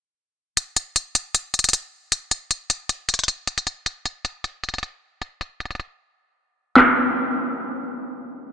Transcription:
0.57 closed hi-hat
0.77 closed hi-hat
0.96 closed hi-hat
1.15 closed hi-hat
1.35 closed hi-hat
1.54 closed hi-hat
1.59 closed hi-hat
1.64 closed hi-hat
1.69 closed hi-hat
1.73 closed hi-hat
2.12 closed hi-hat
2.31 closed hi-hat
2.51 closed hi-hat
2.70 closed hi-hat
2.89 closed hi-hat
3.09 closed hi-hat
3.14 closed hi-hat
3.19 closed hi-hat
3.24 closed hi-hat
3.28 closed hi-hat
3.47 closed hi-hat
3.58 closed hi-hat
3.67 closed hi-hat
3.86 closed hi-hat
4.06 closed hi-hat
4.25 closed hi-hat
4.44 closed hi-hat
4.64 closed hi-hat
4.69 closed hi-hat
4.74 closed hi-hat
4.78 closed hi-hat
4.83 closed hi-hat
5.22 closed hi-hat
5.41 closed hi-hat
5.60 closed hi-hat
5.65 closed hi-hat
5.71 closed hi-hat
5.75 closed hi-hat
5.80 closed hi-hat
6.76 snare, clap

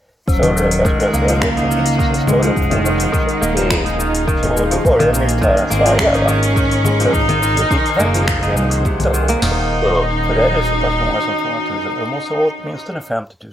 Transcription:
0.28 D#1 F#3 C#4 D#4 C5 F#5, kick, cabasa
0.43 D#3, open hi-hat, low conga, cabasa
0.56 D#3, cabasa
0.71 open hi-hat, cabasa
0.84 D#3 G#3, kick, cabasa
1.00 open hi-hat, cabasa
1.13 C#2 A#3, cabasa
1.28 F3, open hi-hat, cabasa
1.41 A#3, finger snap, kick, cabasa
1.57 D#4, open hi-hat, cabasa
1.70 D#3, cabasa
1.86 open hi-hat, cabasa
1.98 D#3, kick, cabasa
2.14 open hi-hat, cabasa
2.26 G#3, low conga, cabasa
2.42 F3, open hi-hat, cabasa
2.56 F1 G#4 F5, kick, cabasa
2.71 D#3, open hi-hat, low conga, cabasa
2.84 D#3, cabasa
3.00 open hi-hat, cabasa
3.12 D#3, kick, cabasa
3.29 open hi-hat, cabasa
3.41 D#1 A#3, cabasa
3.56 F3, open hi-hat, cabasa
3.71 finger snap, kick, cabasa
3.85 D#4, open hi-hat, cabasa
3.99 D#3, cabasa
4.15 open hi-hat, cabasa
4.27 D#3, kick, cabasa
4.43 open hi-hat, low conga, cabasa
4.56 G#3, cabasa
4.71 F3, open hi-hat, cabasa
4.85 A#1 A#3 C#4 G#4 A#4, kick, cabasa
4.99 D#3, open hi-hat, low conga, cabasa
5.13 D#3, cabasa
5.29 open hi-hat, cabasa
5.41 D#3, kick, cabasa
5.57 open hi-hat, cabasa
5.70 G#1 A#3 C4, cabasa
5.86 F3, open hi-hat, cabasa
5.99 C#4, finger snap, kick, cabasa
6.14 D#4, open hi-hat, cabasa
6.27 D#3, cabasa
6.43 open hi-hat, cabasa
6.56 D#3, kick, cabasa
6.71 open hi-hat, cabasa
6.85 G#3, low conga, cabasa
7.00 F3, open hi-hat, cabasa
7.13 G#1 D#4 G#4 C5 F#5, kick, cabasa
7.29 D#3, open hi-hat, low conga, cabasa
7.42 D#3, cabasa
7.57 open hi-hat, cabasa
7.71 D#3, kick, cabasa
7.86 open hi-hat, cabasa
7.99 F#1 A#3, cabasa
8.14 F3, open hi-hat, cabasa
8.28 finger snap, kick, cabasa
8.43 D#4, open hi-hat, cabasa
8.56 C2 D#4, cabasa
8.71 open hi-hat, cabasa
8.85 C3, kick, cabasa
9.00 open hi-hat, low conga, cabasa
9.13 D#3, cabasa
9.28 A#3, open hi-hat, cabasa
9.41 D#1 D#3 C#4 D#4 F#4 D#5, snare, floor tom, crash

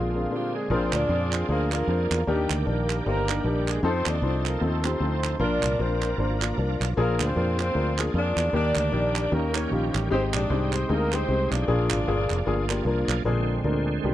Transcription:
Already playing: A#1 A#2 D3 F3 G#3 A#3 C4 D4 F4 G#4
0.15 C4 D4 G#4 A#4
0.31 G3 C4 D4 G4 G#4 A#4
0.55 G#3 G#4
0.70 A#1 A#2 F3 A#3 C4 D4 F4 G#4 A#4 C5
0.93 D2 D4 F4 G#4 D5, clap
1.09 F2 D4 F4 G#4 C5
1.32 C4 C5, clap
1.49 D2 A#3 D4 F4 G#4 A#4 C5
1.72 A#3 D4 F4 G#4 A#4, clap
1.87 F2 D4 F4 G#4 C5
2.11 E2, clap
2.27 D#2 D#3 G3 A#3 D4 D#4 G4 A#4
2.50 D2, clap
2.66 A#1 A#3 D4 D#4 G4 A#4
2.90 clap
3.05 G1 A#3 D4 D#4 G4 A#4 C5
3.28 D4 D#4 G4 A#4, clap
3.44 A#1 G3 D4 D#4 G4 A#4
3.68 G#3 G#4, clap
3.83 F2 F3 C4 D#4 F4 A4 C5
4.06 D#2 D4 A4 D5, clap
4.22 C2 C4 D#4 F4 C5
4.46 A#3 A#4, clap
4.61 D#2 A3 C4 D#4 F4 A4 C5
4.84 C4 D#4 F4 G4 A4 C5, clap
5.00 D2 C4 D#4 F4 A4
5.24 clap
5.39 A#1 A#2 F3 A#3 D4 F4 A#4 D5
5.63 C2, clap
5.79 A#1 A#3 C4 D4 F4 A#4 C5
6.02 clap
6.18 G#1 A#3 D4 F4 A#4 C5
6.42 A#3 D4 F4 A#4, clap
6.58 C2 A#3 D4 F4 A#4
6.80 B1, clap
6.97 A#1 A#2 F3 A#3 D4 F4 G#4 A#4
7.20 D2 C4 F4 G#4 C5, clap
7.36 F2 A#3 D4 F4 A#4
7.59 C4 F4 G#4 C5, clap
7.75 D2 A#3 D4 F4 A#4
7.98 A#3 D4 F4 G#4, clap
8.14 F2 A#3 D4 F4 G#4 D5
8.36 E2, clap
8.53 D#2 D#3 A#3 D4 D#4 G4 A#4 D5
8.75 D2 D4 G4 A#4 D5, clap
8.92 A#1 A#3 D4 D#4 G4
9.16 clap
9.31 D#2 D#3 A#3 C#4 D#4 G4 A#4
9.55 A#3 C#4 D#4 A#4 C#5, clap
9.71 A#1 F3 A#3 C#4 D#4 F4 G4
9.95 A1 G3 G4, clap
10.10 G#1 G#2 G#3 C4 D#4 G4 C5
10.34 A#1 D4 G4 D5, clap
10.50 C2 G#3 C4 D#4 G4
10.73 C4 C5, clap
10.89 D2 G#3 A#3 C4 D#4 G4 G#4 A#4
11.12 G#3 C4 D#4 G4 C5, clap
11.28 C2 G#3 C4 D#4 G4
11.51 B1 D4 F4 G#4 D5, clap
11.67 A#1 A#2 F3 A#3 D4 F4 G#4
11.90 G#1, clap
12.08 G1 A#3 D4 F4 G#4
12.30 F1, clap
12.46 G1 A#3 D4 F4 G#4
12.70 A#3 D4 F4 G4, clap
12.85 C2 A#3 D4 F4 A#4
13.08 B1, clap
13.24 A#1 A#2 D3 G#3 A#3 C4 D4 F4 G#4
13.64 D2 A#3 D4 F4 A#4
14.04 C2 A#3 D4 F4 G4

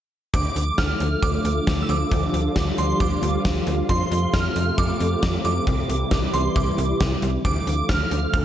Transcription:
0.34 D2 D3 F3 A3 F4 D6, kick, closed hi-hat
0.56 D2, closed hi-hat
0.78 D2 F6, kick, snare, closed hi-hat
1.00 D2, closed hi-hat
1.23 D2 D6, kick, closed hi-hat
1.45 D2, closed hi-hat
1.67 D2, kick, snare, closed hi-hat
1.82 E6
1.89 D2 D6, closed hi-hat
2.11 D2 G3, kick, closed hi-hat
2.34 D2, closed hi-hat
2.56 D2, kick, snare, closed hi-hat
2.78 D2 C6, closed hi-hat
3.00 D2 D6, kick, closed hi-hat
3.23 D2, closed hi-hat
3.45 D2, kick, snare, closed hi-hat
3.67 D2, closed hi-hat
3.89 F2 C3 A3 C6, kick, closed hi-hat
4.11 F2, closed hi-hat
4.33 F2 F6, kick, snare, closed hi-hat
4.56 F2, closed hi-hat
4.78 F2 D6, kick, closed hi-hat
5.00 F2, closed hi-hat
5.23 F2, kick, snare, closed hi-hat
5.45 F2 D6, closed hi-hat
5.67 C2 E3 G3 E4, kick, closed hi-hat
5.89 C2, closed hi-hat
6.11 C2, kick, snare, closed hi-hat
6.34 C2 C6, closed hi-hat
6.56 C2 D6, kick, closed hi-hat
6.78 C2, closed hi-hat
7.00 C2, kick, snare, closed hi-hat
7.22 C2, closed hi-hat
7.45 D2 D3 F3 A3 F4 D6, kick, closed hi-hat
7.67 D2, closed hi-hat
7.89 D2 F6, kick, snare, closed hi-hat
8.11 D2, closed hi-hat
8.34 D2 F6, kick, closed hi-hat

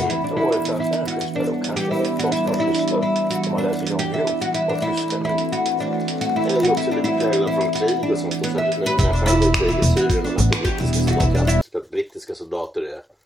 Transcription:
Already playing: A3 C4 F#4
0.09 E3 E4, closed hi-hat
0.24 D4
0.37 B3 E4
0.52 closed hi-hat
0.65 closed hi-hat
0.80 E4
0.93 closed hi-hat
1.07 F#4, closed hi-hat
1.21 closed hi-hat
1.26 D4
1.36 D4
1.51 G3
1.64 closed hi-hat
1.76 G4, closed hi-hat
1.91 E4
2.05 closed hi-hat
2.19 F#4, closed hi-hat
2.32 E4, closed hi-hat
2.47 D4
2.60 E4
2.75 closed hi-hat
2.88 closed hi-hat
3.02 E4
3.16 closed hi-hat
3.30 F#4, closed hi-hat
3.44 closed hi-hat
3.58 D4
3.87 closed hi-hat
3.99 G4, closed hi-hat
4.14 E4
4.27 closed hi-hat
4.41 F#4, closed hi-hat
4.54 E4, closed hi-hat
4.69 D4
4.74 A3
4.82 E4
4.97 closed hi-hat
5.09 C4, closed hi-hat
5.13 F#4
5.25 E4
5.38 closed hi-hat
5.52 F#4, closed hi-hat
5.66 closed hi-hat
5.80 D4
6.08 closed hi-hat
6.21 F#4, closed hi-hat
6.36 E4
6.49 closed hi-hat
6.63 F#4, closed hi-hat
6.77 E4, closed hi-hat
6.91 D4
7.04 E4, closed hi-hat
7.20 closed hi-hat
7.33 closed hi-hat
7.47 E4
7.61 closed hi-hat
7.75 F#4, closed hi-hat
7.88 closed hi-hat
8.03 D4
8.31 closed hi-hat
8.43 B3, closed hi-hat
8.58 E5
8.72 closed hi-hat
8.86 B4, closed hi-hat
8.99 E1 E4, kick, closed hi-hat, shaker
9.13 D4, shaker
9.26 E4, low woodblock, shaker
9.42 closed hi-hat, shaker
9.47 B3
9.54 finger snap, kick, closed hi-hat, shaker
9.69 E4, shaker
9.82 E1, closed hi-hat, shaker
9.97 F#4, closed hi-hat, shaker
10.10 kick, closed hi-hat, shaker
10.16 D4
10.24 D4, shaker
10.38 A1, shaker
10.53 finger snap, closed hi-hat, shaker
10.65 G4, kick, closed hi-hat, shaker
10.77 E1 G3 E4, shaker
10.93 closed hi-hat, shaker
11.07 F#4, closed hi-hat, low woodblock, shaker
11.20 E1 E4, kick, closed hi-hat, shaker
11.35 D4, shaker
11.47 E4, low woodblock, shaker

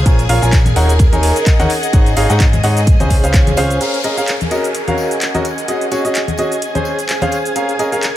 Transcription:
Already playing: C#4 G#4 C5 F5 G#5
0.06 A#1 F4 A#4 C#5 G#5, kick, closed hi-hat, ride, tambourine, shaker
0.19 closed hi-hat, tambourine, shaker
0.29 A#1 F4 A#4 C#5 F5, open hi-hat, ride, tambourine
0.37 A#4
0.42 A#1 F4 A#4 C#5 G#5, snare, closed hi-hat, tambourine, shaker
0.52 kick, snare, clap, closed hi-hat, tambourine, shaker
0.66 closed hi-hat, tambourine, high conga, shaker
0.76 D#1 D#4 A#4 C#5 F#5, open hi-hat, ride, tambourine
0.89 snare, closed hi-hat, tambourine, shaker
0.99 kick, closed hi-hat, ride, tambourine, shaker
1.13 D#1 D#4 A#4 C#5 G#5, closed hi-hat, high conga, shaker
1.19 D#5 F#5, tambourine
1.23 open hi-hat, ride
1.36 snare, closed hi-hat, tambourine, shaker
1.46 kick, snare, clap, closed hi-hat, ride, shaker
1.59 D#2 D#4 A#4 C#5 F#5, snare, closed hi-hat, tambourine, high conga, shaker
1.69 open hi-hat, ride, tambourine
1.83 closed hi-hat, tambourine, shaker
1.93 G#1 D#4 G#4 C#5 F#5, kick, closed hi-hat, ride, tambourine, shaker
2.05 G#4, closed hi-hat, tambourine, shaker
2.16 G#1 D#4 G#4 C#5 F5, open hi-hat, ride, tambourine
2.30 G#2 D#4 G#4 C#5 F#5, snare, clap, closed hi-hat, tambourine, shaker
2.40 kick, snare, clap, closed hi-hat, ride, tambourine, shaker
2.53 closed hi-hat, tambourine, high conga, shaker
2.63 G#2 D#4 G#4 C#5 F#5, open hi-hat, ride, tambourine
2.77 snare, closed hi-hat, tambourine, shaker
2.87 C#4, kick, closed hi-hat, ride, tambourine, shaker
3.00 C#2 C#4 G#4 C5 G#5, closed hi-hat, tambourine, high conga, shaker
3.10 kick, snare, open hi-hat, ride, tambourine
3.24 C#2 C#4 G#4 C5 F5, closed hi-hat, ride, tambourine, shaker
3.30 C5 F5, snare, ride
3.34 kick, clap, closed hi-hat, tambourine, shaker
3.47 closed hi-hat, tambourine, high conga, shaker
3.57 C#2 C#4 G#4 C5 F5, snare, open hi-hat, ride, tambourine
3.70 closed hi-hat, tambourine, shaker
3.80 C#4 G#4 A#4 F5 G#5, closed hi-hat, tambourine, downlifter, shaker
3.94 closed hi-hat, shaker
4.04 C#4 G#4 A#4 D#5, closed hi-hat, tambourine
4.13 C#4 G#4 A#4 F5, closed hi-hat
4.18 tambourine, shaker
4.28 clap, closed hi-hat, tambourine, shaker
4.41 closed hi-hat, high conga, shaker
4.51 C#4 F#4 A#4 D#5, closed hi-hat, tambourine
4.64 closed hi-hat, tambourine, shaker
4.75 closed hi-hat, tambourine, shaker
4.87 C#4 F#4 A#4 F5 F#5, closed hi-hat, high conga, shaker
4.94 D#5, tambourine
5.11 closed hi-hat, shaker
5.21 clap, closed hi-hat, tambourine, shaker
5.34 C#4 F#4 A#4 D#5, closed hi-hat, tambourine, high conga, shaker
5.45 closed hi-hat, tambourine
5.58 closed hi-hat, tambourine, shaker
5.68 C#4 F#4 G#4 D#5, closed hi-hat, tambourine, shaker
5.81 closed hi-hat, shaker
5.91 C#4 F#4 G#4 C#5, closed hi-hat, tambourine
6.05 C#4 F#4 G#4 D#5, closed hi-hat, tambourine, shaker
6.15 clap, closed hi-hat, tambourine, shaker
6.28 closed hi-hat, high conga, shaker
6.38 C#4 F#4 G#4 D#5, closed hi-hat, tambourine
6.52 closed hi-hat, tambourine, shaker
6.62 closed hi-hat, tambourine, shaker
6.75 C#4 G#4 C5 G#5, closed hi-hat, high conga, shaker
6.85 tambourine
6.99 closed hi-hat, tambourine, shaker
7.05 C5 F5
7.09 clap, closed hi-hat, tambourine, shaker
7.22 C#4 G#4 C5 F5, closed hi-hat, tambourine, high conga, shaker
7.32 closed hi-hat, tambourine
7.45 closed hi-hat, tambourine, shaker
7.56 C#4 G#4 A#4 F5, closed hi-hat, tambourine, riser, shaker
7.69 closed hi-hat, shaker
7.79 C#4 G#4 A#4 D#5, closed hi-hat, tambourine
7.85 A#4
7.92 C#4 G#4 A#4 F5, closed hi-hat, tambourine, shaker
8.02 clap, closed hi-hat, tambourine, shaker

